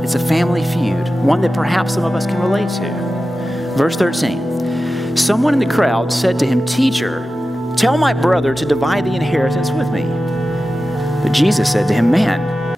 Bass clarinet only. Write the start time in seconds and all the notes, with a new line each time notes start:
Already playing: E3
0.78 F3
1.29 G3
1.80 G3
2.82 F3
3.83 E3
8.92 D3
9.94 E3
10.96 D3
11.99 E3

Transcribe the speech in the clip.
It's a family feud, one that perhaps some of us can relate to. Verse 13 Someone in the crowd said to him, Teacher, Tell my brother to divide the inheritance with me. But Jesus said to him, Man,